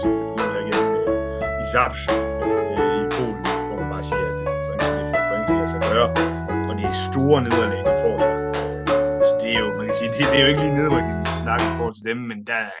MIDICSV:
0, 0, Header, 1, 5, 480
1, 0, Start_track
1, 0, Key_signature, 3, "major"
1, 0, Tempo, 679502
1, 33, Time_signature, 4, 2, 24, 8
1, 8396, End_track
2, 0, Start_track
2, 0, Title_t, "Upright piano"
2, 0, Program_c, 0, 0
2, 0, Note_on_c, 0, 73, 87
2, 281, Note_on_c, 0, 71, 81
2, 290, Note_off_c, 0, 73, 0
2, 501, Note_off_c, 0, 71, 0
2, 521, Note_on_c, 0, 69, 80
2, 754, Note_on_c, 0, 73, 78
2, 765, Note_off_c, 0, 69, 0
2, 978, Note_off_c, 0, 73, 0
2, 1000, Note_on_c, 0, 76, 83
2, 1449, Note_off_c, 0, 76, 0
2, 1472, Note_on_c, 0, 73, 85
2, 1696, Note_off_c, 0, 73, 0
2, 1707, Note_on_c, 0, 68, 78
2, 1762, Note_off_c, 0, 68, 0
2, 1765, Note_on_c, 0, 69, 71
2, 1814, Note_off_c, 0, 69, 0
2, 1814, Note_on_c, 0, 68, 82
2, 1954, Note_on_c, 0, 69, 82
2, 1959, Note_off_c, 0, 68, 0
2, 2908, Note_on_c, 0, 71, 82
2, 2943, Note_off_c, 0, 69, 0
2, 3152, Note_on_c, 0, 73, 82
2, 3159, Note_off_c, 0, 71, 0
2, 3383, Note_on_c, 0, 74, 82
2, 3401, Note_off_c, 0, 73, 0
2, 3627, Note_on_c, 0, 76, 110
2, 3636, Note_off_c, 0, 74, 0
2, 4105, Note_on_c, 0, 73, 80
2, 4125, Note_off_c, 0, 76, 0
2, 4354, Note_on_c, 0, 71, 79
2, 4357, Note_off_c, 0, 73, 0
2, 4408, Note_off_c, 0, 71, 0
2, 4586, Note_on_c, 0, 68, 75
2, 4830, Note_on_c, 0, 66, 74
2, 4837, Note_off_c, 0, 68, 0
2, 5311, Note_on_c, 0, 71, 84
2, 5326, Note_off_c, 0, 66, 0
2, 5536, Note_off_c, 0, 71, 0
2, 5554, Note_on_c, 0, 68, 79
2, 5787, Note_on_c, 0, 69, 83
2, 5801, Note_off_c, 0, 68, 0
2, 6722, Note_off_c, 0, 69, 0
2, 6747, Note_on_c, 0, 71, 83
2, 6986, Note_on_c, 0, 73, 81
2, 6998, Note_off_c, 0, 71, 0
2, 7232, Note_on_c, 0, 69, 80
2, 7237, Note_off_c, 0, 73, 0
2, 7456, Note_off_c, 0, 69, 0
2, 7466, Note_on_c, 0, 68, 90
2, 8396, Note_off_c, 0, 68, 0
2, 8396, End_track
3, 0, Start_track
3, 0, Title_t, "Ukulele"
3, 0, Program_c, 1, 24
3, 20, Note_on_c, 1, 68, 75
3, 25, Note_on_c, 1, 61, 77
3, 30, Note_on_c, 1, 64, 71
3, 33, Note_on_c, 1, 69, 79
3, 503, Note_off_c, 1, 61, 0
3, 507, Note_off_c, 1, 68, 0
3, 511, Note_on_c, 1, 61, 58
3, 512, Note_off_c, 1, 64, 0
3, 520, Note_on_c, 1, 64, 64
3, 526, Note_off_c, 1, 69, 0
3, 526, Note_on_c, 1, 69, 68
3, 731, Note_off_c, 1, 69, 0
3, 738, Note_off_c, 1, 64, 0
3, 740, Note_on_c, 1, 69, 51
3, 747, Note_on_c, 1, 64, 46
3, 753, Note_off_c, 1, 61, 0
3, 761, Note_on_c, 1, 61, 40
3, 1461, Note_off_c, 1, 69, 0
3, 1464, Note_on_c, 1, 68, 49
3, 1465, Note_off_c, 1, 61, 0
3, 1471, Note_off_c, 1, 64, 0
3, 1474, Note_on_c, 1, 61, 43
3, 1483, Note_on_c, 1, 64, 55
3, 1490, Note_on_c, 1, 69, 54
3, 1707, Note_off_c, 1, 69, 0
3, 1709, Note_off_c, 1, 68, 0
3, 1714, Note_off_c, 1, 61, 0
3, 1715, Note_off_c, 1, 64, 0
3, 1716, Note_on_c, 1, 69, 49
3, 1724, Note_on_c, 1, 64, 42
3, 1733, Note_on_c, 1, 61, 45
3, 1942, Note_off_c, 1, 69, 0
3, 1951, Note_on_c, 1, 69, 70
3, 1953, Note_off_c, 1, 61, 0
3, 1956, Note_on_c, 1, 62, 75
3, 1957, Note_off_c, 1, 64, 0
3, 1960, Note_on_c, 1, 66, 81
3, 1966, Note_on_c, 1, 71, 73
3, 2419, Note_off_c, 1, 69, 0
3, 2427, Note_off_c, 1, 62, 0
3, 2428, Note_on_c, 1, 69, 57
3, 2435, Note_on_c, 1, 62, 61
3, 2437, Note_off_c, 1, 66, 0
3, 2440, Note_on_c, 1, 66, 58
3, 2443, Note_off_c, 1, 71, 0
3, 2446, Note_on_c, 1, 71, 64
3, 2658, Note_off_c, 1, 71, 0
3, 2667, Note_on_c, 1, 71, 57
3, 2671, Note_off_c, 1, 69, 0
3, 2673, Note_off_c, 1, 66, 0
3, 2675, Note_off_c, 1, 62, 0
3, 2681, Note_on_c, 1, 66, 53
3, 2691, Note_on_c, 1, 62, 40
3, 3387, Note_off_c, 1, 71, 0
3, 3390, Note_on_c, 1, 69, 49
3, 3391, Note_off_c, 1, 62, 0
3, 3400, Note_off_c, 1, 66, 0
3, 3400, Note_on_c, 1, 62, 52
3, 3403, Note_on_c, 1, 66, 51
3, 3412, Note_on_c, 1, 71, 56
3, 3627, Note_off_c, 1, 71, 0
3, 3632, Note_off_c, 1, 69, 0
3, 3636, Note_off_c, 1, 66, 0
3, 3636, Note_on_c, 1, 71, 50
3, 3637, Note_off_c, 1, 62, 0
3, 3645, Note_on_c, 1, 66, 45
3, 3659, Note_on_c, 1, 62, 43
3, 3869, Note_off_c, 1, 62, 0
3, 3869, Note_on_c, 1, 68, 73
3, 3871, Note_off_c, 1, 66, 0
3, 3872, Note_on_c, 1, 64, 80
3, 3875, Note_off_c, 1, 71, 0
3, 3880, Note_on_c, 1, 66, 82
3, 3882, Note_on_c, 1, 71, 90
3, 4336, Note_off_c, 1, 68, 0
3, 4344, Note_on_c, 1, 68, 61
3, 4347, Note_off_c, 1, 64, 0
3, 4355, Note_on_c, 1, 64, 61
3, 4358, Note_off_c, 1, 71, 0
3, 4359, Note_off_c, 1, 66, 0
3, 4361, Note_on_c, 1, 66, 62
3, 4366, Note_on_c, 1, 71, 64
3, 4570, Note_off_c, 1, 71, 0
3, 4579, Note_on_c, 1, 71, 52
3, 4587, Note_off_c, 1, 66, 0
3, 4589, Note_off_c, 1, 68, 0
3, 4594, Note_off_c, 1, 64, 0
3, 4595, Note_on_c, 1, 66, 45
3, 4604, Note_on_c, 1, 64, 43
3, 5299, Note_on_c, 1, 68, 52
3, 5301, Note_off_c, 1, 64, 0
3, 5306, Note_off_c, 1, 71, 0
3, 5309, Note_on_c, 1, 64, 51
3, 5311, Note_off_c, 1, 66, 0
3, 5314, Note_on_c, 1, 66, 59
3, 5322, Note_on_c, 1, 71, 54
3, 5537, Note_off_c, 1, 71, 0
3, 5540, Note_on_c, 1, 73, 47
3, 5546, Note_off_c, 1, 68, 0
3, 5549, Note_off_c, 1, 66, 0
3, 5551, Note_off_c, 1, 64, 0
3, 5558, Note_on_c, 1, 66, 49
3, 5566, Note_on_c, 1, 62, 41
3, 5777, Note_off_c, 1, 62, 0
3, 5778, Note_on_c, 1, 69, 69
3, 5779, Note_off_c, 1, 66, 0
3, 5783, Note_off_c, 1, 73, 0
3, 5786, Note_on_c, 1, 62, 76
3, 5787, Note_on_c, 1, 66, 85
3, 5792, Note_on_c, 1, 73, 79
3, 6248, Note_off_c, 1, 69, 0
3, 6254, Note_off_c, 1, 73, 0
3, 6256, Note_on_c, 1, 69, 55
3, 6258, Note_off_c, 1, 62, 0
3, 6267, Note_on_c, 1, 62, 65
3, 6269, Note_off_c, 1, 66, 0
3, 6272, Note_on_c, 1, 66, 64
3, 6279, Note_on_c, 1, 73, 61
3, 6491, Note_off_c, 1, 73, 0
3, 6496, Note_off_c, 1, 69, 0
3, 6499, Note_on_c, 1, 73, 58
3, 6501, Note_off_c, 1, 66, 0
3, 6510, Note_off_c, 1, 62, 0
3, 6510, Note_on_c, 1, 66, 58
3, 6520, Note_on_c, 1, 62, 48
3, 7215, Note_off_c, 1, 73, 0
3, 7217, Note_on_c, 1, 69, 47
3, 7218, Note_off_c, 1, 62, 0
3, 7227, Note_on_c, 1, 62, 59
3, 7233, Note_off_c, 1, 66, 0
3, 7236, Note_on_c, 1, 66, 51
3, 7241, Note_on_c, 1, 73, 56
3, 7454, Note_off_c, 1, 73, 0
3, 7462, Note_on_c, 1, 73, 47
3, 7465, Note_off_c, 1, 66, 0
3, 7465, Note_off_c, 1, 69, 0
3, 7470, Note_off_c, 1, 62, 0
3, 7473, Note_on_c, 1, 66, 49
3, 7483, Note_off_c, 1, 66, 0
3, 7486, Note_on_c, 1, 62, 43
3, 7695, Note_off_c, 1, 73, 0
3, 7698, Note_on_c, 1, 68, 74
3, 7703, Note_on_c, 1, 64, 83
3, 7706, Note_off_c, 1, 62, 0
3, 7709, Note_on_c, 1, 66, 82
3, 7714, Note_on_c, 1, 71, 80
3, 8170, Note_off_c, 1, 68, 0
3, 8178, Note_on_c, 1, 68, 75
3, 8182, Note_off_c, 1, 64, 0
3, 8190, Note_on_c, 1, 64, 66
3, 8193, Note_off_c, 1, 66, 0
3, 8196, Note_on_c, 1, 66, 81
3, 8202, Note_off_c, 1, 68, 0
3, 8205, Note_off_c, 1, 71, 0
3, 8205, Note_on_c, 1, 71, 71
3, 8396, Note_off_c, 1, 64, 0
3, 8396, Note_off_c, 1, 66, 0
3, 8396, Note_off_c, 1, 71, 0
3, 8396, End_track
4, 0, Start_track
4, 0, Title_t, "Fingered electric bass"
4, 0, Program_c, 2, 33
4, 28, Note_on_c, 2, 33, 98
4, 723, Note_off_c, 2, 33, 0
4, 749, Note_on_c, 2, 37, 72
4, 1444, Note_off_c, 2, 37, 0
4, 1474, Note_on_c, 2, 37, 84
4, 1695, Note_off_c, 2, 37, 0
4, 1720, Note_on_c, 2, 30, 76
4, 1938, Note_off_c, 2, 30, 0
4, 1956, Note_on_c, 2, 35, 99
4, 2647, Note_off_c, 2, 35, 0
4, 2673, Note_on_c, 2, 38, 79
4, 3365, Note_off_c, 2, 38, 0
4, 3386, Note_on_c, 2, 38, 86
4, 3611, Note_off_c, 2, 38, 0
4, 3630, Note_on_c, 2, 35, 69
4, 3853, Note_off_c, 2, 35, 0
4, 3871, Note_on_c, 2, 40, 102
4, 4564, Note_off_c, 2, 40, 0
4, 4586, Note_on_c, 2, 42, 90
4, 5282, Note_off_c, 2, 42, 0
4, 5303, Note_on_c, 2, 42, 81
4, 5529, Note_off_c, 2, 42, 0
4, 5549, Note_on_c, 2, 38, 74
4, 6483, Note_off_c, 2, 38, 0
4, 6505, Note_on_c, 2, 33, 76
4, 7201, Note_off_c, 2, 33, 0
4, 7230, Note_on_c, 2, 37, 93
4, 7453, Note_off_c, 2, 37, 0
4, 7470, Note_on_c, 2, 35, 75
4, 7692, Note_off_c, 2, 35, 0
4, 7710, Note_on_c, 2, 40, 100
4, 8396, Note_off_c, 2, 40, 0
4, 8396, End_track
5, 0, Start_track
5, 0, Title_t, "Drums"
5, 29, Note_on_c, 9, 36, 100
5, 100, Note_off_c, 9, 36, 0
5, 271, Note_on_c, 9, 39, 75
5, 342, Note_off_c, 9, 39, 0
5, 514, Note_on_c, 9, 39, 110
5, 585, Note_off_c, 9, 39, 0
5, 995, Note_on_c, 9, 36, 96
5, 1065, Note_off_c, 9, 36, 0
5, 1477, Note_on_c, 9, 39, 97
5, 1547, Note_off_c, 9, 39, 0
5, 1956, Note_on_c, 9, 36, 104
5, 1956, Note_on_c, 9, 82, 61
5, 2026, Note_off_c, 9, 82, 0
5, 2027, Note_off_c, 9, 36, 0
5, 2071, Note_on_c, 9, 82, 40
5, 2142, Note_off_c, 9, 82, 0
5, 2185, Note_on_c, 9, 82, 39
5, 2201, Note_on_c, 9, 39, 70
5, 2255, Note_off_c, 9, 82, 0
5, 2271, Note_off_c, 9, 39, 0
5, 2316, Note_on_c, 9, 82, 44
5, 2387, Note_off_c, 9, 82, 0
5, 2426, Note_on_c, 9, 82, 59
5, 2444, Note_on_c, 9, 39, 102
5, 2497, Note_off_c, 9, 82, 0
5, 2515, Note_off_c, 9, 39, 0
5, 2549, Note_on_c, 9, 82, 49
5, 2620, Note_off_c, 9, 82, 0
5, 2792, Note_on_c, 9, 82, 44
5, 2862, Note_off_c, 9, 82, 0
5, 2902, Note_on_c, 9, 82, 56
5, 2914, Note_on_c, 9, 36, 102
5, 2972, Note_off_c, 9, 82, 0
5, 2985, Note_off_c, 9, 36, 0
5, 3033, Note_on_c, 9, 82, 49
5, 3104, Note_off_c, 9, 82, 0
5, 3150, Note_on_c, 9, 82, 44
5, 3221, Note_off_c, 9, 82, 0
5, 3274, Note_on_c, 9, 82, 45
5, 3344, Note_off_c, 9, 82, 0
5, 3395, Note_on_c, 9, 82, 63
5, 3396, Note_on_c, 9, 39, 93
5, 3466, Note_off_c, 9, 39, 0
5, 3466, Note_off_c, 9, 82, 0
5, 3507, Note_on_c, 9, 82, 44
5, 3577, Note_off_c, 9, 82, 0
5, 3635, Note_on_c, 9, 82, 50
5, 3705, Note_off_c, 9, 82, 0
5, 3753, Note_on_c, 9, 82, 44
5, 3823, Note_off_c, 9, 82, 0
5, 3870, Note_on_c, 9, 82, 64
5, 3871, Note_on_c, 9, 36, 107
5, 3941, Note_off_c, 9, 82, 0
5, 3942, Note_off_c, 9, 36, 0
5, 3993, Note_on_c, 9, 82, 42
5, 4064, Note_off_c, 9, 82, 0
5, 4110, Note_on_c, 9, 82, 38
5, 4118, Note_on_c, 9, 39, 77
5, 4180, Note_off_c, 9, 82, 0
5, 4189, Note_off_c, 9, 39, 0
5, 4238, Note_on_c, 9, 82, 46
5, 4309, Note_off_c, 9, 82, 0
5, 4351, Note_on_c, 9, 82, 58
5, 4355, Note_on_c, 9, 39, 101
5, 4421, Note_off_c, 9, 82, 0
5, 4426, Note_off_c, 9, 39, 0
5, 4477, Note_on_c, 9, 82, 48
5, 4548, Note_off_c, 9, 82, 0
5, 4712, Note_on_c, 9, 82, 43
5, 4783, Note_off_c, 9, 82, 0
5, 4831, Note_on_c, 9, 36, 96
5, 4835, Note_on_c, 9, 82, 56
5, 4901, Note_off_c, 9, 36, 0
5, 4905, Note_off_c, 9, 82, 0
5, 4960, Note_on_c, 9, 82, 51
5, 5030, Note_off_c, 9, 82, 0
5, 5074, Note_on_c, 9, 82, 41
5, 5144, Note_off_c, 9, 82, 0
5, 5198, Note_on_c, 9, 82, 43
5, 5269, Note_off_c, 9, 82, 0
5, 5307, Note_on_c, 9, 39, 88
5, 5314, Note_on_c, 9, 82, 63
5, 5378, Note_off_c, 9, 39, 0
5, 5385, Note_off_c, 9, 82, 0
5, 5429, Note_on_c, 9, 82, 48
5, 5499, Note_off_c, 9, 82, 0
5, 5549, Note_on_c, 9, 36, 103
5, 5549, Note_on_c, 9, 82, 51
5, 5620, Note_off_c, 9, 36, 0
5, 5620, Note_off_c, 9, 82, 0
5, 5672, Note_on_c, 9, 82, 43
5, 5743, Note_off_c, 9, 82, 0
5, 5790, Note_on_c, 9, 82, 62
5, 5860, Note_off_c, 9, 82, 0
5, 5913, Note_on_c, 9, 82, 42
5, 5983, Note_off_c, 9, 82, 0
5, 6022, Note_on_c, 9, 82, 38
5, 6034, Note_on_c, 9, 39, 78
5, 6092, Note_off_c, 9, 82, 0
5, 6105, Note_off_c, 9, 39, 0
5, 6149, Note_on_c, 9, 82, 49
5, 6219, Note_off_c, 9, 82, 0
5, 6262, Note_on_c, 9, 82, 58
5, 6272, Note_on_c, 9, 39, 106
5, 6333, Note_off_c, 9, 82, 0
5, 6342, Note_off_c, 9, 39, 0
5, 6384, Note_on_c, 9, 82, 50
5, 6455, Note_off_c, 9, 82, 0
5, 6627, Note_on_c, 9, 82, 45
5, 6697, Note_off_c, 9, 82, 0
5, 6749, Note_on_c, 9, 36, 96
5, 6749, Note_on_c, 9, 82, 57
5, 6820, Note_off_c, 9, 36, 0
5, 6820, Note_off_c, 9, 82, 0
5, 6880, Note_on_c, 9, 82, 52
5, 6950, Note_off_c, 9, 82, 0
5, 6994, Note_on_c, 9, 82, 43
5, 7065, Note_off_c, 9, 82, 0
5, 7117, Note_on_c, 9, 82, 45
5, 7188, Note_off_c, 9, 82, 0
5, 7227, Note_on_c, 9, 39, 98
5, 7241, Note_on_c, 9, 82, 63
5, 7297, Note_off_c, 9, 39, 0
5, 7312, Note_off_c, 9, 82, 0
5, 7360, Note_on_c, 9, 82, 45
5, 7430, Note_off_c, 9, 82, 0
5, 7481, Note_on_c, 9, 82, 47
5, 7552, Note_off_c, 9, 82, 0
5, 7607, Note_on_c, 9, 82, 45
5, 7677, Note_off_c, 9, 82, 0
5, 7710, Note_on_c, 9, 36, 113
5, 7718, Note_on_c, 9, 82, 64
5, 7780, Note_off_c, 9, 36, 0
5, 7788, Note_off_c, 9, 82, 0
5, 7837, Note_on_c, 9, 82, 39
5, 7908, Note_off_c, 9, 82, 0
5, 7948, Note_on_c, 9, 82, 40
5, 7953, Note_on_c, 9, 39, 81
5, 7953, Note_on_c, 9, 54, 59
5, 8018, Note_off_c, 9, 82, 0
5, 8023, Note_off_c, 9, 54, 0
5, 8024, Note_off_c, 9, 39, 0
5, 8072, Note_on_c, 9, 82, 49
5, 8143, Note_off_c, 9, 82, 0
5, 8184, Note_on_c, 9, 82, 59
5, 8189, Note_on_c, 9, 39, 111
5, 8255, Note_off_c, 9, 82, 0
5, 8260, Note_off_c, 9, 39, 0
5, 8306, Note_on_c, 9, 82, 50
5, 8376, Note_off_c, 9, 82, 0
5, 8396, End_track
0, 0, End_of_file